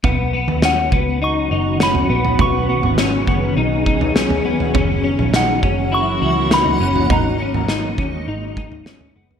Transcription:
0.04 picked electric bass B1, ambient pad D#3 F#3 B3 C#4 F#4, clean electric guitar B3, kick, floor tom
0.33 clean electric guitar B3
0.48 picked electric bass D#2, floor tom
0.62 clean electric guitar C#4, synth bell F#5, snare
0.92 picked electric bass C#2, clean electric guitar B3, kick
1.22 clean electric guitar D#4, synth bell C#6
1.51 picked electric bass F#1, clean electric guitar D#4
1.80 clean electric guitar C#4, synth bell B5, snare
1.95 floor tom
2.09 picked electric bass A#1, clean electric guitar B3
2.25 floor tom
2.39 picked electric bass B1, clean electric guitar B3, ambient pad G#4, synth bell C#6, kick, floor tom
2.69 clean electric guitar B3
2.83 picked electric bass G#1, floor tom
2.98 clean electric guitar C#4, snare
3.27 picked electric bass F#1, clean electric guitar B3, kick
3.57 picked electric bass B1, clean electric guitar D#4
3.86 clean electric guitar D#4, kick
4.01 floor tom
4.15 clean electric guitar C#4, snare
4.30 floor tom
4.45 picked electric bass E1, clean electric guitar B3
4.60 floor tom
4.74 picked electric bass F#1, ambient pad E3 A#3 F#4, clean electric guitar C#4, kick, floor tom
5.03 clean electric guitar C#4
5.19 picked electric bass A#1, floor tom
5.33 clean electric guitar D#4, synth bell F#5, snare
5.63 picked electric bass F#1, clean electric guitar C#4, kick
5.92 clean electric guitar E4, synth bell C#6
6.22 picked electric bass C#2, clean electric guitar E4
6.50 clean electric guitar D#4, synth bell B5, snare
6.66 floor tom
6.80 picked electric bass F#1, clean electric guitar C#4
6.96 floor tom
7.10 picked electric bass G#1, ambient pad G#3 D#4, clean electric guitar D#4, synth bell A#5, kick, floor tom
7.39 clean electric guitar C#4
7.54 picked electric bass G#1, floor tom
7.68 clean electric guitar D#4, snare
7.98 picked electric bass D#2, clean electric guitar C#4, kick
8.28 picked electric bass G#1, clean electric guitar D#4
8.57 clean electric guitar D#4, kick
8.72 floor tom
8.86 clean electric guitar C#4, snare
9.01 floor tom
9.16 picked electric bass F#1, clean electric guitar B3
9.31 floor tom

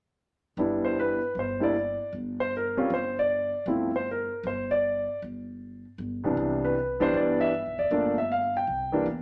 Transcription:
0.57 upright bass G1, grand piano G3 B3 D4 E4
0.85 grand piano C5
0.99 grand piano B4
1.35 upright bass G1
1.39 grand piano C5
1.60 grand piano G3 A#3 D4 E4 D5
2.13 upright bass G1
2.40 grand piano C5
2.57 grand piano A#4
2.77 grand piano G3 C4 C#4 F4
2.90 upright bass G1, grand piano C5
3.19 grand piano D5
3.66 upright bass G1, grand piano F3 A3 C4 E4
3.96 grand piano C5
4.11 grand piano A#4
4.43 upright bass G1, grand piano C5
4.71 grand piano D5
5.22 upright bass G1
5.98 upright bass G1
6.24 grand piano C2 E3 G3 B3 D4
6.37 upright bass C2
6.64 grand piano B4
7.00 grand piano E3 G3 B3 D4 C5
7.14 upright bass G1, grand piano D5
7.41 grand piano E5
7.66 upright bass B1
7.78 upright bass F1, grand piano D5
7.91 upright bass G1, grand piano F3 A3 A#3 D4
8.18 grand piano E5
8.32 grand piano F5
8.57 grand piano G5
8.67 upright bass C2
8.92 grand piano E3 G3 A#3 D4
9.06 upright bass E2

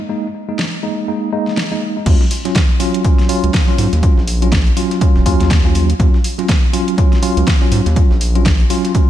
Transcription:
0.09 tine electric piano G#3 A#3 D#4
0.48 tine electric piano G#3 A#3 D#4
0.59 snare
0.83 tine electric piano G#3 A#3 D#4
1.08 tine electric piano G#3 A#3 D#4
1.32 tine electric piano G#3 A#3 D#4
1.47 snare
1.57 snare
1.71 tine electric piano G#3 A#3 D#4
2.06 analog synth bass D#2, tine electric piano F#3 C#4 F4, kick, closed hi-hat, crash
2.21 snare
2.31 closed hi-hat, open hi-hat
2.45 tine electric piano F#3 C#4 F4, snare, closed hi-hat
2.55 kick, snare, closed hi-hat
2.80 tine electric piano F#3 C#4 F4, closed hi-hat, open hi-hat
2.94 closed hi-hat
3.04 tine electric piano F#3 C#4 F4, kick, closed hi-hat
3.19 snare, closed hi-hat
3.29 tine electric piano F#3 C#4 F4, closed hi-hat, open hi-hat
3.44 analog synth bass C#2, closed hi-hat
3.54 kick, snare, closed hi-hat, open hi-hat
3.68 tine electric piano F#3 C#4 F4, snare
3.78 analog synth bass G#2, closed hi-hat, open hi-hat
3.93 analog synth bass D#2, snare, closed hi-hat
4.03 tine electric piano F#3 C#4 F4, kick, closed hi-hat
4.17 analog synth bass A#1, snare
4.27 closed hi-hat, open hi-hat
4.42 tine electric piano F#3 C#4 F4, closed hi-hat
4.52 kick, snare, closed hi-hat
4.67 closed hi-hat
4.77 tine electric piano F#3 C#4 F4, closed hi-hat, open hi-hat
4.91 snare, closed hi-hat
5.01 tine electric piano F#3 C#4 F4, kick, closed hi-hat
5.16 analog synth bass D#1, snare
5.26 analog synth bass D#2, tine electric piano F#3 C#4 F4, kick, closed hi-hat, open hi-hat
5.40 analog synth bass D#2, snare, closed hi-hat
5.50 kick, snare, closed hi-hat
5.65 tine electric piano F#3 C#4 F4, snare
5.75 closed hi-hat, open hi-hat
5.90 closed hi-hat
6.00 analog synth bass D#2, tine electric piano F#3 C#4 F4, kick, closed hi-hat
6.14 snare
6.24 closed hi-hat, open hi-hat
6.39 tine electric piano F#3 C#4 F4, snare, closed hi-hat
6.49 kick, snare, closed hi-hat
6.73 tine electric piano F#3 C#4 F4, closed hi-hat, open hi-hat
6.88 closed hi-hat
6.98 tine electric piano F#3 C#4 F4, kick, closed hi-hat
7.12 snare, closed hi-hat
7.22 tine electric piano F#3 C#4 F4, closed hi-hat, open hi-hat
7.37 analog synth bass C#2, closed hi-hat
7.47 kick, snare, closed hi-hat, open hi-hat
7.61 tine electric piano F#3 C#4 F4, snare
7.72 analog synth bass G#2, closed hi-hat, open hi-hat
7.86 analog synth bass D#2, snare, closed hi-hat
7.96 tine electric piano F#3 C#4 F4, kick, closed hi-hat
8.11 analog synth bass A#1, snare
8.21 closed hi-hat, open hi-hat
8.35 tine electric piano F#3 C#4 F4, closed hi-hat
8.45 kick, snare, closed hi-hat
8.60 closed hi-hat
8.70 tine electric piano F#3 C#4 F4, closed hi-hat, open hi-hat
8.85 snare, closed hi-hat
8.95 tine electric piano F#3 C#4 F4, kick, closed hi-hat

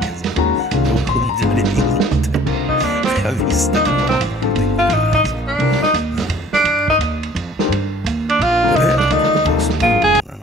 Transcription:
0.01 upright bass F2, hi-hat pedal, ride
0.24 snare, ride
0.36 upright bass D#2, grand piano D#3 G#3 C#4 F#4 A#5, ride
0.59 grand piano F#5, muted upright bass stroke
0.71 upright bass C2, grand piano D#3 G#3 C#4 F4, hi-hat pedal, ride
0.84 snare
0.95 snare
1.07 upright bass A#1, grand piano C6, ride
1.28 grand piano A#5, muted upright bass stroke
1.42 upright bass G1, grand piano G#3 B3 D4 F4, ride
1.64 snare
1.76 upright bass B1, grand piano G#3 B3 D4 F4, snare
1.98 muted upright bass stroke, snare
2.11 upright bass D2, hi-hat pedal, mid tom
2.34 mid tom
2.45 upright bass C2, grand piano D3 G3 C4 F4 A#4, kick, crash
2.69 tenor saxophone D#4, kick
2.80 upright bass D#2, tenor saxophone D4, hi-hat pedal, ride
3.03 tenor saxophone C4, snare, ride
3.16 upright bass G2, ride
3.38 grand piano D3 G3 C4 F4 A#4, kick
3.50 upright bass D#2, grand piano D3 G3 C4 F4 A#4, ride
3.73 tenor saxophone D#4, snare
3.85 upright bass C2, tenor saxophone D4, hi-hat pedal, ride
3.97 snare
4.07 tenor saxophone C4, snare, ride
4.21 upright bass A1, hi-hat pedal, ride
4.42 grand piano D3 G3 C4 F4 A4, ride
4.55 upright bass G1, ride
4.79 tenor saxophone F4
4.89 upright bass A1, hi-hat pedal, ride
4.93 tenor saxophone D#4
5.13 tenor saxophone D#4, kick, ride
5.24 upright bass A#1, ride
5.47 tenor saxophone D4
5.59 upright bass C2, grand piano D3 G3 C4 F4 A#4, ride
5.72 snare
5.81 tenor saxophone D#4, muted upright bass stroke, snare
5.94 upright bass D#2, hi-hat pedal, ride
6.17 snare, ride
6.28 upright bass F2, ride
6.52 tenor saxophone D4, muted upright bass stroke, snare
6.64 upright bass G2, ride
6.88 tenor saxophone D#4, kick
6.98 upright bass D#2, hi-hat pedal, ride
7.23 ride
7.35 upright bass F2, ride
7.57 grand piano D#3 A3 D4 G4 C5, muted upright bass stroke, snare
7.69 upright bass G2, ride
8.04 upright bass D#2, hi-hat pedal, ride
8.29 tenor saxophone D4, ride
8.39 upright bass A#1, tenor saxophone F4, ride
8.63 grand piano D3 G3 C4 F4 A#4
8.75 upright bass C2, tenor saxophone D#4, ride
8.89 snare
8.97 tenor saxophone D4, snare
9.10 upright bass D2, grand piano F3 A#3 D#4 A4 D5, tenor saxophone D#4, hi-hat pedal, ride
9.23 snare
9.35 snare
9.45 upright bass D#2, grand piano C3 F3 A#3 D#4 A4, ride
9.58 snare
9.69 snare
9.80 upright bass A#1, grand piano F#3 A#3 D4 F4 G#4, tenor saxophone F4, ride
9.91 upright bass G#1
10.02 upright bass F1, tenor saxophone G#4, ride
10.14 upright bass C2, hi-hat pedal, ride

